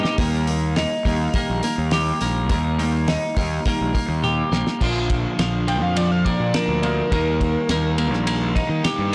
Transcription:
Already playing: D#3 G3 A#3 D#4
0.03 D#4 G4, snare
0.18 D#2 D#3 G3 A#3, kick, open hi-hat
0.47 D#3 G3, open hi-hat
0.76 D#3 G3 D#4, snare, open hi-hat
1.05 D#2 D#3 G3 A#3, kick, open hi-hat
1.34 D#3 G3 A#3, kick, open hi-hat
1.50 A#1
1.63 D#3 G3 A#3, open hi-hat
1.78 D#2
1.91 D#3 G3 G4, snare, open hi-hat
2.21 A#1 D#3 G3 A#3, open hi-hat
2.49 D#2 D#3 G3 A#3, kick, open hi-hat
2.79 D#3 G3 A#3, open hi-hat
3.08 D#3 G3 D#4, snare, open hi-hat
3.37 D#2 D#3 G3 A#3, kick, open hi-hat
3.66 D#3 G3 A#3, kick, open hi-hat
3.81 A#1
3.95 D#3 G3 A#3, kick, open hi-hat
4.09 D#2
4.23 D#3 G3 G4, high tom
4.52 A#1 D#3 G3 A#3, snare
4.67 snare
4.80 A#1 A#2 D3 F3 A#3 D4, kick, crash
5.10 kick, ride
5.39 A#1 F3, snare, ride
5.68 F3 G5, ride
5.82 F2 F5
5.97 F3 D5, ride
6.12 F5
6.25 A#3 D5, kick, ride
6.40 A#2
6.54 D4 A#4, snare, ride
6.68 D2
6.82 A#2 D3 F3 A#3 D4, ride
7.11 D#2 D#3 G3 A#3 D#4, kick, ride
7.41 kick, ride
7.69 D#2 A#3, snare, ride
7.98 A#3, ride
8.12 A#1, snare
8.27 A#3, ride
8.55 D#4, kick, ride
8.69 D#3
8.84 G4, snare, ride
8.98 G2

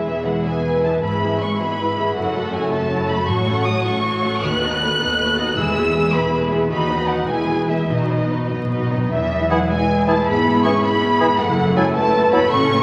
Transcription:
Already playing: E1 E2 E3 G#4 B4 E5 B5
0.08 E3 B3 E4 G#4 E5
0.27 G#3 E4 G#4 B4 F#5
0.45 E3 B3 G#4 B4 E5 G#5
0.64 G#3 E4 G#4 B4
0.83 E3 B3 E4 G#4 E5 A5
1.02 G#1 G#2 G#3 E4 G#4 B4 B5
1.21 E3 G#3 B3 G#4 E5
1.40 G#3 E4 B4 C#6
1.59 E3 B3 F#4 G#4 E5 B5
1.78 G#3 E4 B4
1.97 E3 G#3 B3 G#4 E5
2.16 F#1 F#2 F#3 E4 F#4 A4 C#5 F#5
2.35 A3 F#4 A4 E5
2.53 F#3 E4 F#4 C#5 G#5
2.71 A3 F#4 A4 E5 A5
2.91 F#3 E4 F#4 C#5
3.09 A3 F#4 A4 E5 B5
3.27 A1 A2 F#3 F#4 C#5 C#6
3.47 A3 C#4 A4 F#5
3.65 F#3 F#4 C#5 D#6
3.83 A3 C#4 A4 F#5 C#6
4.02 F#3 F#4 C#5
4.23 A3 C#4 A4 F#5
4.42 D#2 D#3 A3 F#4 B4 F#6
4.62 B3 D#4 A4 B4 D#5
4.81 A3 F#4 A4 B4
5.00 D#2 B3 D#4 A4 B4 D#5
5.18 A3 F#4 A4 B4
5.38 B3 D#4 F#4 A4 D#5
5.56 E1 E2 E3 G#3 E4 G#4 B4 E6
5.76 B3 E4 G#4 E5
5.95 G#3 E4 G#4 B4
6.14 E1 E2 B3 E4 G#4 B4 E5 B5
6.32 G#3 E4 G#4 A4 B4
6.51 B3 E4 G#4 E5
6.70 D#2 D#3 D#4 F#4 B4 D#5 B5
6.89 B3 D#4 B4 D#5
7.08 D#4 F#4 B4 D#5 F#5
7.27 E1 E2 E3 G#3 E4 G#4 B4 G#5
7.48 B3 E4 G#4 B4
7.68 G#3 E4 G#4 B4 E5
7.88 B1 B2 D#4 F#4 B4 D#5
8.05 B2
8.09 B2 B3 D#4 B4 D#5
8.20 B2
8.27 B2 D#4 F#4 B4 D#5
8.35 B2
8.43 B2
8.50 B1 B2 B3 D#4 F#4 B4 D#5
8.58 B2
8.66 B2
8.70 B2 D#4 F#4 B4 D#5
8.81 B2
8.89 B2 B3 D#4 B4 D#5
8.97 B2
9.11 E1 E2 E3 G#3 E4 E5
9.22 B2
9.32 B3
9.41 E4
9.51 E3 F#3 E4 G#4 F#5
9.61 B4
9.70 G#3 B4 E5 G#5
9.80 G#5
9.90 E5
9.99 B4
10.08 E3 A3 E4 G#4 A5
10.18 E4
10.27 G#1 G#2 B3 G#4 B5
10.36 G#3
10.46 B3
10.55 E4
10.64 E3 C#4 E4 G#4 C#6
10.73 B4
10.83 B3 E5 B5
10.93 G#5
11.02 E5
11.10 B4
11.20 E3 E4 G#4
11.29 E4
11.38 F#1 F#2 F#3 A3 E4 A4 F#5
11.48 C#3
11.58 A3
11.67 E4
11.76 F#3 G#3 E4 A4 G#5
11.86 E4
11.95 A3 B4 E5 A5
12.04 A5
12.14 E5
12.23 A4
12.32 F#3 B3 E4 A4 B5
12.42 A3
12.51 A1 A2 C#4 F#4 A4 C#6
12.61 F#3
12.71 A3

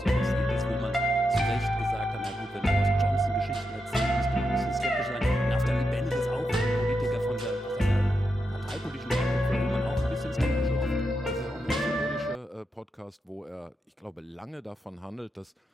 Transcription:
0.06 B1 G3 A3 B3 F4 G4 A4 B4 C#5, kick, closed hi-hat
0.49 B3 F4 A4
0.94 F5, closed hi-hat
1.34 A1 B3 F4 A4, snare, closed hi-hat
1.40 G5
2.24 snare, closed hi-hat
2.64 G1 G3 B3 F4 A4 F5, kick, closed hi-hat
3.53 snare, closed hi-hat
3.93 C2 B3 F4 A4 F5, snare, closed hi-hat
4.36 G3 B3 F4 A4
4.80 D5, closed hi-hat
5.21 B1 G3 A#3 B3 F4 G#4 A4 C#5, kick, closed hi-hat
5.64 A3 B3 F4 G4 A4 B4
6.10 B4, closed hi-hat
6.49 A1 B3 F4 A4 B4, closed hi-hat
6.54 snare
7.38 snare, closed hi-hat
7.80 G1 G3 B3 F4 A4, kick, closed hi-hat
8.68 snare, closed hi-hat
9.10 B1 B3 F4 A4 C#5, snare, closed hi-hat
9.52 G3 B3 F4 A4
9.97 kick, closed hi-hat
10.38 C2 C3 A#3 D4 E4 C5, kick, closed hi-hat
10.43 C5
10.82 A#3 D4 E4
11.26 A#4, closed hi-hat
11.68 D2 A#3 D4 E4 D5, snare, closed hi-hat

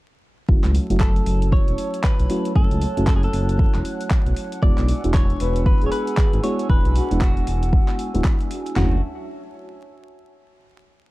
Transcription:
0.49 F#1 F#3 A3 C#4 E4 F#4 C#5 F#5 A5 E6, kick
0.64 C#2, clap, closed hi-hat
0.75 open hi-hat
0.90 F#1 F#3 A3 C#4 E4 F#4, closed hi-hat
1.00 A4, kick, clap
1.16 closed hi-hat
1.26 F#1, open hi-hat
1.42 closed hi-hat
1.52 C#5, kick
1.68 E1, closed hi-hat
1.78 open hi-hat
1.94 closed hi-hat
2.04 B4, kick, clap
2.20 B1, closed hi-hat
2.30 F#3 A3 C#4 E4 F#4, open hi-hat
2.45 closed hi-hat
2.55 F#1 F#3 A3 C#4 E4 A4 F#6, kick
2.71 C#2, closed hi-hat
2.82 open hi-hat
2.97 F#1 F#3 A3 C#4 E4 F#4, closed hi-hat
3.07 A4, kick, clap
3.16 G#4
3.23 A4, closed hi-hat
3.33 F#1, open hi-hat
3.49 closed hi-hat
3.59 kick
3.74 E1, clap, closed hi-hat
3.85 open hi-hat
4.01 closed hi-hat
4.10 kick, clap
4.26 B1, closed hi-hat
4.37 open hi-hat
4.52 closed hi-hat
4.63 E1 G#3 B3 D4 E4 F#4 D5 G#5 E6, kick
4.78 B1, clap, closed hi-hat
4.88 open hi-hat
5.04 E1 G#3 B3 D4 E4 F#4, closed hi-hat
5.14 C#5, kick, clap
5.30 closed hi-hat
5.40 E1 B4, open hi-hat
5.56 closed hi-hat
5.66 B4, kick
5.82 D1 G#4, closed hi-hat
5.86 C#5
5.92 B4, open hi-hat
6.07 closed hi-hat
6.17 kick, clap
6.33 G#1, closed hi-hat
6.44 G#3 B3 D4 E4 F#4 C#5, open hi-hat
6.59 closed hi-hat
6.69 E1 G#3 D4 E4 G#4 B4, kick
6.85 B1, closed hi-hat
6.95 F#4, open hi-hat
7.11 E1 G#3 B3 D4 E4 F#4, closed hi-hat
7.21 F#4, kick, clap
7.37 closed hi-hat
7.47 E1, open hi-hat
7.63 closed hi-hat
7.73 kick
7.88 clap, closed hi-hat
7.99 open hi-hat
8.14 D1 G#3 B3 D4 E4 F#4, closed hi-hat
8.24 kick, clap
8.40 closed hi-hat
8.51 open hi-hat
8.66 closed hi-hat
8.76 F#1 F#3 A3 C#4 E4 F#4 C#5 E5 A5, snare, clap, floor tom

